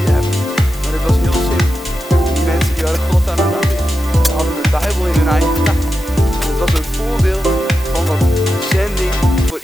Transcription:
Already playing: sub bass G2, string section D4 G4 C5 E5
0.07 synth stab C4 F4 A4, kick, closed hi-hat
0.23 snare, closed hi-hat
0.33 closed hi-hat, open hi-hat
0.48 closed hi-hat
0.57 finger snap, kick, snare, closed hi-hat
0.73 sub bass G1, closed hi-hat
0.83 closed hi-hat, open hi-hat
1.09 synth stab C4 F4 A4, kick, closed hi-hat
1.24 kick, closed hi-hat
1.34 synth stab C4 F4 A4, snare, closed hi-hat, open hi-hat
1.50 sub bass G2, snare
1.60 finger snap, kick, snare, closed hi-hat
1.75 closed hi-hat
1.85 sub bass D1, snare, closed hi-hat, open hi-hat
2.01 closed hi-hat
2.10 sub bass D2, string section D4, synth stab E4 F4 G4 C5, kick, closed hi-hat
2.26 snare, closed hi-hat
2.36 closed hi-hat, open hi-hat
2.51 closed hi-hat
2.61 finger snap, kick, snare, closed hi-hat
2.77 sub bass D2, closed hi-hat
2.87 closed hi-hat, open hi-hat
3.12 kick, closed hi-hat
3.28 closed hi-hat
3.38 sub bass G2, synth stab E4 F4 G4 D5, closed hi-hat, open hi-hat
3.63 finger snap, kick, snare, closed hi-hat, open hi-hat
3.79 sub bass D2, closed hi-hat
3.89 sub bass C2, closed hi-hat, open hi-hat
4.04 closed hi-hat
4.14 synth stab D4 E4 B4, kick, closed hi-hat
4.29 snare, closed hi-hat
4.39 closed hi-hat, open hi-hat
4.55 closed hi-hat
4.65 finger snap, kick, snare, closed hi-hat
4.80 sub bass C2, closed hi-hat
4.90 closed hi-hat, open hi-hat
5.15 synth stab D4 E4 B4, kick, closed hi-hat
5.31 sub bass C2, kick, closed hi-hat
5.41 sub bass G1, synth stab D4 E4 B4, snare, closed hi-hat, open hi-hat
5.57 sub bass E2, snare
5.66 finger snap, kick, snare, closed hi-hat
5.82 sub bass G1, closed hi-hat
5.92 snare, closed hi-hat, open hi-hat
6.07 sub bass C2, closed hi-hat
6.17 sub bass F1, synth stab E4 G4 A4, kick, closed hi-hat
6.33 snare, closed hi-hat
6.43 closed hi-hat, open hi-hat
6.58 closed hi-hat
6.67 finger snap, kick, snare, closed hi-hat
6.84 sub bass F1, string section G4, closed hi-hat
6.93 closed hi-hat, open hi-hat
7.10 string section C5 E5
7.19 kick, closed hi-hat
7.34 closed hi-hat
7.44 sub bass A1, synth stab E4 G4 C5, closed hi-hat, open hi-hat
7.70 finger snap, kick, snare, closed hi-hat, open hi-hat
7.85 sub bass F1, closed hi-hat
7.95 sub bass G2, closed hi-hat, open hi-hat
8.11 closed hi-hat
8.21 synth stab C4 F4 A4, kick, closed hi-hat
8.36 snare, closed hi-hat
8.46 snare, closed hi-hat, open hi-hat
8.62 snare, closed hi-hat
8.71 finger snap, kick, snare, closed hi-hat
8.87 sub bass G1, closed hi-hat
8.97 snare, closed hi-hat, open hi-hat
9.12 snare, closed hi-hat
9.22 synth stab C4 F4 A4, kick, closed hi-hat
9.38 sub bass G1, finger snap, kick, snare, closed hi-hat

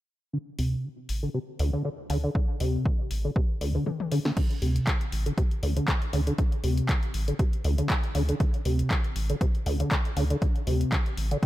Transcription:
0.33 acid bass D3
0.59 analog synth bass D2, acid bass C3, open hi-hat
0.84 acid bass D3
1.09 analog synth bass A1, open hi-hat
1.23 acid bass D3
1.34 acid bass C3
1.59 analog synth bass D2, acid bass D2, open hi-hat
1.73 acid bass D3
1.85 acid bass D3
2.10 analog synth bass D2, acid bass D3, open hi-hat
2.24 acid bass D3
2.35 acid bass D3, kick
2.60 analog synth bass D2, acid bass C3, open hi-hat
2.86 acid bass D3, kick
3.11 analog synth bass A1, open hi-hat
3.25 acid bass D3
3.36 acid bass C3, kick
3.61 analog synth bass D2, acid bass D2, open hi-hat
3.75 acid bass D3
3.86 acid bass D3, high tom
4.00 high tom
4.12 acid bass D3, open hi-hat
4.25 acid bass D3, snare
4.37 acid bass D3, kick, closed hi-hat, crash
4.51 closed hi-hat
4.62 analog synth bass D2, acid bass C3, open hi-hat
4.76 closed hi-hat
4.87 acid bass D3, kick, clap, closed hi-hat
5.01 closed hi-hat
5.12 analog synth bass A1, open hi-hat
5.26 acid bass D3, closed hi-hat
5.38 acid bass C3, kick, closed hi-hat
5.51 closed hi-hat
5.63 analog synth bass D2, acid bass D2, open hi-hat
5.77 acid bass D3, closed hi-hat
5.88 acid bass D3, kick, clap, closed hi-hat
6.02 closed hi-hat
6.13 analog synth bass D2, acid bass D3, open hi-hat
6.27 acid bass D3, closed hi-hat
6.38 acid bass D3, kick, closed hi-hat
6.52 closed hi-hat
6.64 analog synth bass D2, acid bass C3, open hi-hat
6.77 closed hi-hat
6.89 acid bass D3, kick, clap, closed hi-hat
7.03 closed hi-hat
7.14 analog synth bass A1, open hi-hat
7.28 acid bass D3, closed hi-hat
7.39 acid bass C3, kick, closed hi-hat
7.53 closed hi-hat
7.64 acid bass D2, analog synth bass D2, open hi-hat
7.78 acid bass D3, closed hi-hat
7.90 acid bass D3, kick, clap, closed hi-hat
8.03 closed hi-hat
8.15 analog synth bass D2, acid bass D3, open hi-hat
8.29 acid bass D3, closed hi-hat
8.40 acid bass D3, kick, closed hi-hat
8.54 closed hi-hat
8.65 analog synth bass D2, acid bass C3, open hi-hat
8.79 closed hi-hat
8.90 acid bass D3, kick, clap, closed hi-hat
9.04 closed hi-hat
9.16 analog synth bass A1, open hi-hat
9.29 acid bass D3, closed hi-hat
9.41 acid bass C3, kick, closed hi-hat
9.55 closed hi-hat
9.66 acid bass D2, analog synth bass D2, open hi-hat
9.80 acid bass D3, closed hi-hat
9.91 acid bass D3, kick, clap, closed hi-hat
10.05 closed hi-hat
10.16 analog synth bass D2, acid bass D3, open hi-hat
10.30 acid bass D3, closed hi-hat
10.42 acid bass D3, kick, closed hi-hat
10.56 closed hi-hat
10.67 analog synth bass D2, acid bass C3, open hi-hat
10.81 closed hi-hat
10.92 acid bass D3, kick, clap, closed hi-hat
11.06 closed hi-hat
11.17 analog synth bass A1, open hi-hat
11.31 acid bass D3, closed hi-hat

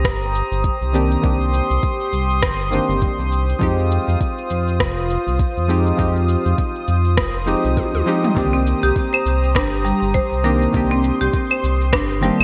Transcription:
Already playing: synth stab D#3 A#3 C4 D4 G4, analog synth pad G4 C5 A#5 D#6
0.05 analog synth bass G1, kick, cross-stick, cabasa
0.22 cabasa
0.35 cabasa
0.52 analog synth bass G1, cabasa
0.64 kick, cabasa
0.81 analog synth bass C2, cabasa
0.93 synth stab D#3 A#3 C4 D4 G4, cabasa
1.11 cabasa
1.22 analog synth bass C2, synth stab D#3 A#3 C4 D4 G4, analog synth pad C6, kick, cabasa
1.41 cabasa
1.54 cabasa
1.70 analog synth bass C2, cabasa
1.83 kick, cabasa
2.00 cabasa
2.13 analog synth bass C2, cabasa
2.30 cabasa
2.43 analog synth bass G1, kick, cross-stick, cabasa
2.60 cabasa
2.70 synth stab D#3 A#3 C4 D4, cabasa
2.75 synth stab G4
2.89 analog synth bass G1, cabasa
3.02 kick, cabasa
3.19 analog synth bass C2, cabasa
3.32 cabasa
3.49 cabasa
3.59 analog synth bass F2, synth stab F3 G#3 C4 D#4, analog synth pad F4 D#6, kick, cabasa
3.63 synth stab G4
3.79 cabasa
3.92 cabasa
4.08 analog synth bass F2, cabasa
4.21 kick, cabasa
4.38 cabasa
4.50 analog synth bass F2, cabasa
4.68 cabasa
4.80 analog synth bass F1, kick, cross-stick, cabasa
4.98 cabasa
5.10 cabasa
5.27 analog synth bass C2, cabasa
5.39 kick, cabasa
5.57 analog synth bass F2, cabasa
5.68 synth stab F3 G#3 C4 D#4 G4, cabasa
5.86 cabasa
5.96 analog synth bass F2, synth stab F3 G#3 C4 D#4 G4, kick, cabasa
6.16 cabasa
6.29 cabasa
6.46 analog synth bass F2, cabasa
6.58 kick, cabasa
6.76 cabasa
6.88 analog synth bass F2, cabasa
7.05 cabasa
7.17 analog synth bass F1, kick, cross-stick, cabasa
7.35 cabasa
7.46 synth stab F3 G#3 C4 D#4 G4, cabasa
7.64 analog synth bass C2, cabasa
7.77 kick, high tom, cabasa
7.94 analog synth bass D#2, high tom, cabasa
8.06 synth stab F3 G#3 C4 D#4 G4, cabasa
8.24 mid tom, cabasa
8.34 analog synth bass C2, synth stab D#3 A#3 C4 D4 G4, analog synth pad G4 A#5, kick, cabasa
8.53 marimba C4, cabasa
8.67 cabasa
8.83 analog synth bass C2, marimba G4, cabasa
8.96 kick, cabasa
9.13 marimba C5, cabasa, claves
9.26 analog synth bass C2, cabasa
9.44 cabasa
9.55 analog synth bass G1, marimba D4, kick, cross-stick, cabasa
9.74 cabasa
9.85 marimba G3, cabasa
10.02 analog synth bass G1, cabasa
10.14 marimba C5, kick, cabasa
10.32 analog synth bass C2, cabasa
10.43 synth stab D#3 A#3 C4 D4 G4, marimba A#4, cabasa
10.62 cabasa
10.72 analog synth bass C2, synth stab D#3 A#3 C4 D4, analog synth pad C6, kick, cabasa
10.76 synth stab G4
10.91 marimba C4, cabasa
11.04 cabasa
11.21 analog synth bass C2, marimba G4, cabasa
11.34 kick, cabasa
11.51 marimba C5, cabasa, claves
11.63 analog synth bass C2, cabasa
11.81 cabasa
11.93 analog synth bass G1, marimba D4, kick, cross-stick, cabasa
12.11 cabasa
12.21 synth stab D#3 A#3 C4 D4 G4, marimba G3, cabasa
12.40 analog synth bass G1, claves

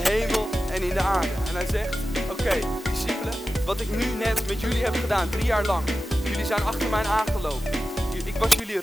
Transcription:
Already playing: analog synth bass D1, ambient pad A3 C#4 E4 F#4
0.07 open hi-hat
0.22 synth pluck D5
0.30 tine electric piano C#4 E4 F#4, snare, closed hi-hat
0.53 analog synth bass D1, tine electric piano C#4 E4 F#4, synth pluck C#5, kick, open hi-hat
0.68 closed hi-hat
0.77 closed hi-hat
0.91 analog synth bass F#1, synth pluck C#5
1.00 tine electric piano C#4 E4 A4, finger snap, kick, open hi-hat
1.14 analog synth bass A1, tine electric piano C#4 E4 F#4, closed hi-hat
1.23 synth pluck D5, snare, closed hi-hat
1.38 tine electric piano C#4 E4 F#4, kick
1.46 analog synth bass F#1, open hi-hat
1.61 analog synth bass D1, synth pluck C#5, finger snap, closed hi-hat
1.69 analog synth bass D1, kick, closed hi-hat
1.84 synth pluck C#5
1.93 open hi-hat, high woodblock
2.16 tine electric piano C#4 E4 F#4, synth pluck C#5, snare, closed hi-hat
2.39 analog synth bass D1, tine electric piano C#4 E4 F#4, synth pluck B4, kick, open hi-hat
2.54 snare, closed hi-hat
2.62 tine electric piano C#4 E4 F#4, closed hi-hat
2.86 analog synth bass D1, tine electric piano C#4 E4 F#4, finger snap, kick, open hi-hat, high woodblock
3.00 analog synth bass A1, closed hi-hat
3.09 tine electric piano C#4 E4 A4, synth pluck D5, snare, closed hi-hat
3.24 kick
3.32 tine electric piano B3 F#4 A4, ambient pad B3 D4 F#4, open hi-hat
3.47 analog synth bass G1, finger snap, closed hi-hat
3.55 analog synth bass G1, synth pluck B4, kick, closed hi-hat
3.79 open hi-hat
3.94 synth pluck B4
4.02 tine electric piano B3 F#4 A4, snare, closed hi-hat
4.25 analog synth bass G1, tine electric piano B3 F#4 A4, synth pluck A4, kick, open hi-hat
4.40 closed hi-hat
4.49 closed hi-hat
4.63 analog synth bass B1, synth pluck A4
4.72 tine electric piano B3 F#4 B4, finger snap, kick, open hi-hat
4.86 analog synth bass D2, tine electric piano B3 F#4 A4, closed hi-hat
4.95 synth pluck B4, snare, closed hi-hat
5.10 tine electric piano B3 F#4 A4, kick
5.18 analog synth bass C2, ambient pad E4 G4, open hi-hat
5.33 analog synth bass C2, synth pluck A4, finger snap, closed hi-hat
5.41 analog synth bass C2, kick, closed hi-hat
5.56 synth pluck A4
5.65 open hi-hat, high woodblock
5.88 tine electric piano D4 E4 B4, synth pluck A4, snare, closed hi-hat
6.11 analog synth bass C2, tine electric piano D4 E4 B4, synth pluck G4, kick, open hi-hat
6.26 snare, closed hi-hat
6.35 tine electric piano D4 E4 B4, closed hi-hat
6.58 analog synth bass G1, tine electric piano D4 E4 B4, finger snap, kick, open hi-hat, high woodblock
6.73 closed hi-hat
6.81 tine electric piano D4 E4 C5, synth pluck E4, snare, closed hi-hat
6.96 kick
7.04 tine electric piano D4 E4 A4, open hi-hat
7.19 finger snap, closed hi-hat
7.27 analog synth bass D1, ambient pad A3 C#4 F#4, synth pluck D5, kick, closed hi-hat
7.51 open hi-hat
7.66 synth pluck D5
7.74 tine electric piano C#4 E4 F#4, snare, closed hi-hat
7.97 analog synth bass D1, tine electric piano C#4 E4 F#4, synth pluck C#5, kick, open hi-hat
8.12 closed hi-hat
8.20 closed hi-hat
8.35 analog synth bass F#1, synth pluck C#5
8.44 tine electric piano C#4 E4 A4, finger snap, kick, open hi-hat

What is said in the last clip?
hemel en in de aarde. En hij oké, discipelen, wat ik nu net met jullie heb gedaan, drie jaar lang. Jullie zijn achter mij aangelopen. Ik was jullie